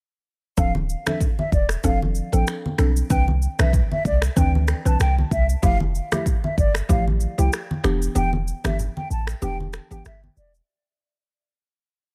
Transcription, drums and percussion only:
0.57 kick, low conga, shaker
0.75 high conga
0.89 shaker
1.07 finger snap, cross-stick, high conga, shaker
1.20 kick, low conga, shaker
1.39 high conga
1.52 kick, shaker
1.69 finger snap, cross-stick, shaker
1.84 kick, low conga, shaker
2.02 high conga
2.15 shaker
2.33 shaker
2.47 finger snap, cross-stick, shaker
2.66 high conga
2.78 finger snap, cross-stick, shaker
2.96 shaker
3.10 kick, low conga, shaker
3.28 high conga
3.42 shaker
3.59 finger snap, cross-stick, high conga, shaker
3.73 kick, low conga, shaker
3.92 high conga
4.05 kick, shaker
4.22 finger snap, cross-stick, shaker
4.37 kick, low conga, shaker
4.55 high conga
4.68 finger snap, cross-stick, shaker
4.86 shaker
5.00 finger snap, cross-stick, shaker
5.18 high conga
5.31 kick, shaker
5.49 shaker
5.63 kick, low conga, shaker
5.80 high conga
5.95 shaker
6.12 finger snap, cross-stick, high conga, shaker
6.26 kick, low conga, shaker
6.44 high conga
6.58 kick, shaker
6.75 finger snap, cross-stick, shaker
6.89 kick, low conga, shaker
7.08 high conga
7.20 shaker
7.39 shaker
7.53 finger snap, cross-stick, shaker
7.71 high conga
7.84 finger snap, cross-stick, shaker
8.02 shaker
8.16 low conga, shaker
8.33 high conga
8.48 shaker
8.65 finger snap, cross-stick, high conga, shaker
8.79 low conga, shaker
8.97 high conga
9.11 shaker
9.27 finger snap, cross-stick, shaker
9.42 low conga, shaker
9.60 high conga
9.73 finger snap, cross-stick, shaker
9.91 shaker
10.05 finger snap, cross-stick, shaker
10.24 high conga
10.37 shaker
10.55 shaker

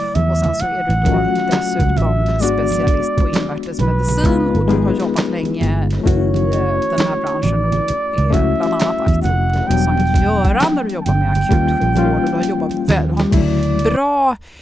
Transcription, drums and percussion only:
0.15 closed hi-hat, muted conga, high conga, low conga
0.44 closed hi-hat, low conga
0.60 closed hi-hat, muted conga
0.90 closed hi-hat
1.05 kick, closed hi-hat, muted conga, high conga
1.35 snare, closed hi-hat
1.51 snare, clap, closed hi-hat, muted conga
1.79 kick, closed hi-hat, high conga
1.97 closed hi-hat, muted conga, low conga
2.26 snare, closed hi-hat
2.42 closed hi-hat, muted conga
2.71 closed hi-hat, high conga
2.87 kick, closed hi-hat, muted conga
3.18 kick, closed hi-hat
3.33 snare, clap, closed hi-hat, muted conga, high conga
3.63 closed hi-hat
3.79 closed hi-hat, muted conga, high conga, low conga
4.08 closed hi-hat, low conga
4.24 kick, closed hi-hat
4.55 closed hi-hat
4.69 closed hi-hat, muted conga, high conga
5.00 snare, closed hi-hat
5.16 snare, clap, closed hi-hat
5.43 closed hi-hat, high conga
5.61 closed hi-hat, muted conga, low conga
5.91 snare, closed hi-hat
6.06 kick, closed hi-hat
6.34 closed hi-hat, high conga
6.52 closed hi-hat, muted conga
6.82 closed hi-hat
6.98 snare, clap, closed hi-hat, muted conga, high conga
7.27 closed hi-hat
7.43 closed hi-hat, high conga, low conga
7.72 closed hi-hat, low conga
7.88 closed hi-hat, muted conga
8.18 closed hi-hat
8.33 kick, closed hi-hat, high conga
8.63 snare, closed hi-hat
8.80 snare, clap, closed hi-hat
9.07 kick, closed hi-hat, high conga
9.24 closed hi-hat, muted conga, low conga
9.53 snare, closed hi-hat
9.71 closed hi-hat
9.97 closed hi-hat, high conga
10.14 kick, closed hi-hat, muted conga
10.44 kick, closed hi-hat
10.60 snare, clap, closed hi-hat, muted conga, high conga
10.89 closed hi-hat
11.06 closed hi-hat, high conga, low conga
11.35 closed hi-hat, low conga
11.51 kick, closed hi-hat, muted conga
11.82 closed hi-hat
11.96 closed hi-hat, muted conga, high conga
12.27 closed hi-hat
12.42 closed hi-hat, muted conga
12.70 closed hi-hat, high conga
12.88 snare, closed hi-hat, low conga
13.17 snare, closed hi-hat
13.32 kick, closed hi-hat, crash
13.63 closed hi-hat
13.79 closed hi-hat

